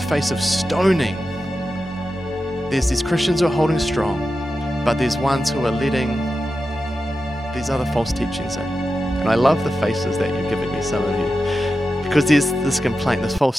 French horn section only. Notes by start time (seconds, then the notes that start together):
Already playing: B3
0.18 A3
2.15 A4
2.79 F4
4.13 D4
5.46 A3
8.07 C#4
9.39 A4
10.72 G#4
12.03 F#4
12.69 A4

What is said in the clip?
face of stoning, there's these Christians who are holding strong, but there's ones who are letting these other false teachings in. And I love the faces that you're giving me, some of you, because there's this complaint this false